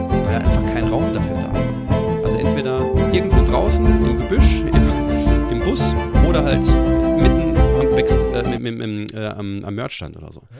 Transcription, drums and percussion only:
0.47 taiko
3.32 taiko
3.86 taiko
4.39 taiko
4.74 taiko
5.27 taiko
6.15 taiko
6.68 taiko
7.22 taiko
7.58 taiko
8.11 taiko

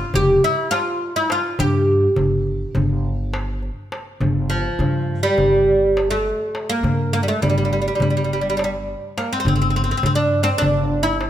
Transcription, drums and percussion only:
0.14 darbuka dum
0.72 darbuka tek
1.30 darbuka tek
1.59 darbuka dum
2.16 darbuka dum
2.47 darbuka ka
2.75 darbuka dum
3.34 darbuka tek
3.62 darbuka ka
3.92 darbuka tek
4.21 darbuka dum
4.50 darbuka ka
4.80 darbuka dum
5.38 darbuka dum
5.97 darbuka tek
6.26 darbuka ka
6.55 darbuka tek
6.84 darbuka dum
7.13 darbuka ka
7.43 darbuka dum
8.00 darbuka dum
8.59 darbuka tek
8.88 darbuka ka
9.18 darbuka tek
9.46 darbuka dum
9.75 darbuka ka
10.03 darbuka dum
10.62 darbuka dum
11.21 darbuka tek

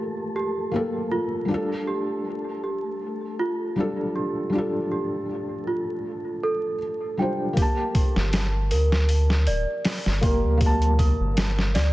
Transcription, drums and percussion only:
7.57 kick, open hi-hat
7.95 kick, open hi-hat
8.16 snare
8.33 snare, open hi-hat
8.71 open hi-hat
8.92 snare
9.09 open hi-hat
9.30 snare
9.47 open hi-hat
9.85 snare, open hi-hat
10.06 snare
10.23 kick, open hi-hat
10.61 kick, open hi-hat
10.82 closed hi-hat
10.99 kick, open hi-hat
11.37 snare, open hi-hat
11.59 snare
11.75 snare, open hi-hat

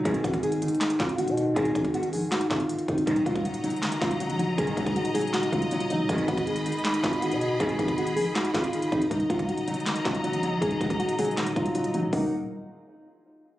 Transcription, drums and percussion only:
0.05 kick, closed hi-hat
0.14 closed hi-hat
0.24 kick, closed hi-hat
0.34 kick, closed hi-hat
0.43 closed hi-hat
0.52 closed hi-hat
0.62 closed hi-hat
0.68 closed hi-hat
0.75 closed hi-hat
0.81 snare, clap, closed hi-hat
0.90 closed hi-hat
1.00 kick, snare, clap, closed hi-hat
1.09 closed hi-hat
1.18 closed hi-hat
1.28 closed hi-hat
1.37 closed hi-hat
1.56 kick, closed hi-hat
1.65 closed hi-hat
1.75 kick, closed hi-hat
1.85 kick, closed hi-hat
1.94 closed hi-hat
2.03 closed hi-hat
2.13 open hi-hat
2.32 snare, clap, closed hi-hat
2.41 closed hi-hat
2.51 kick, snare, clap, closed hi-hat
2.60 closed hi-hat
2.69 closed hi-hat
2.79 closed hi-hat
2.88 kick, closed hi-hat
2.98 closed hi-hat
3.07 kick, closed hi-hat
3.16 closed hi-hat
3.26 kick, closed hi-hat
3.35 kick, closed hi-hat
3.45 closed hi-hat
3.54 closed hi-hat
3.64 closed hi-hat
3.70 closed hi-hat
3.76 closed hi-hat
3.83 snare, clap, closed hi-hat
3.92 closed hi-hat
4.02 kick, snare, clap, closed hi-hat
4.11 closed hi-hat
4.20 closed hi-hat
4.30 closed hi-hat
4.39 closed hi-hat
4.58 kick, closed hi-hat
4.67 closed hi-hat
4.77 kick, closed hi-hat
4.86 kick, closed hi-hat
4.96 closed hi-hat
5.05 closed hi-hat
5.15 closed hi-hat, open hi-hat
5.21 closed hi-hat
5.27 closed hi-hat
5.34 snare, clap, closed hi-hat
5.43 closed hi-hat
5.53 kick, closed hi-hat
5.62 closed hi-hat
5.71 closed hi-hat
5.80 closed hi-hat
5.90 closed hi-hat
6.09 kick, closed hi-hat
6.18 closed hi-hat
6.28 kick, closed hi-hat
6.37 kick, closed hi-hat
6.47 closed hi-hat
6.56 closed hi-hat
6.66 closed hi-hat
6.72 closed hi-hat
6.78 closed hi-hat
6.85 snare, clap, closed hi-hat
6.94 closed hi-hat
7.03 kick, snare, clap, closed hi-hat
7.13 closed hi-hat
7.22 closed hi-hat
7.31 closed hi-hat
7.41 closed hi-hat
7.60 kick, closed hi-hat
7.69 closed hi-hat
7.79 kick, closed hi-hat
7.88 kick, closed hi-hat
7.98 closed hi-hat
8.07 closed hi-hat
8.17 open hi-hat
8.35 snare, clap, closed hi-hat
8.45 closed hi-hat
8.54 kick, snare, clap, closed hi-hat
8.64 closed hi-hat
8.73 closed hi-hat
8.82 closed hi-hat
8.92 kick, closed hi-hat
9.02 closed hi-hat
9.11 kick, closed hi-hat
9.20 closed hi-hat
9.30 kick, closed hi-hat
9.39 kick, closed hi-hat
9.49 closed hi-hat
9.57 closed hi-hat
9.68 closed hi-hat
9.74 closed hi-hat
9.80 closed hi-hat
9.86 snare, clap, closed hi-hat
9.96 closed hi-hat
10.05 kick, snare, clap, closed hi-hat
10.15 closed hi-hat
10.24 closed hi-hat
10.33 closed hi-hat
10.43 closed hi-hat
10.62 kick, closed hi-hat
10.71 closed hi-hat
10.81 kick, closed hi-hat
10.90 kick, closed hi-hat
11.00 closed hi-hat
11.09 closed hi-hat
11.19 closed hi-hat, open hi-hat
11.25 closed hi-hat
11.31 closed hi-hat
11.37 snare, clap, closed hi-hat
11.46 closed hi-hat
11.56 kick, closed hi-hat
11.66 closed hi-hat
11.75 closed hi-hat
11.84 closed hi-hat
11.94 closed hi-hat
12.13 kick, open hi-hat

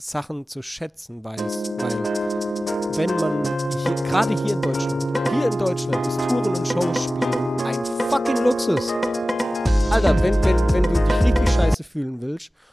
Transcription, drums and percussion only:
1.38 shaker
1.52 shaker
1.65 shaker
1.80 shaker
1.90 shaker
2.05 shaker
2.15 shaker
2.30 shaker
2.41 shaker
2.56 shaker
2.67 shaker
2.82 shaker
2.93 shaker
3.08 shaker
3.19 shaker
3.45 shaker
3.59 shaker
3.72 shaker
3.86 cross-stick, shaker
3.97 shaker
4.12 shaker
4.22 shaker
4.37 shaker
4.48 shaker
4.63 cross-stick, shaker
4.74 shaker
4.89 shaker
5.01 shaker
5.15 cross-stick, shaker
5.26 cross-stick, shaker
5.52 shaker
5.66 shaker
5.79 shaker
5.93 cross-stick, shaker
6.04 shaker
6.19 shaker
6.29 shaker
6.44 shaker
6.55 shaker
6.70 cross-stick, shaker
6.81 shaker
6.96 cross-stick, shaker
7.07 shaker
7.22 cross-stick, shaker
7.33 cross-stick, shaker
7.59 shaker
7.73 shaker
7.85 shaker
8.00 cross-stick, shaker
8.11 shaker
8.26 shaker
8.36 shaker
8.51 shaker
8.62 shaker
8.77 cross-stick, shaker
8.88 shaker
9.03 cross-stick, shaker
9.14 shaker
9.29 cross-stick, shaker
9.39 cross-stick, shaker
9.55 shaker
9.66 kick, crash, shaker
9.80 shaker
9.92 shaker
10.06 cross-stick, mid tom, shaker
10.17 kick, shaker
10.33 shaker
10.43 shaker
10.58 shaker
10.69 kick, shaker
10.84 cross-stick, shaker
10.95 shaker
11.10 cross-stick, shaker
11.21 kick, shaker
11.36 cross-stick, shaker
11.46 cross-stick, open hi-hat, shaker

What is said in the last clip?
Sachen zu schätzen weiß, weil wenn man hier, gerade hier in Deutschland, hier in Deutschland ist Touren und Shows spielen ein fucking Luxus. Alter, wenn, wenn, wenn du dich richtig scheiße fühlen willst,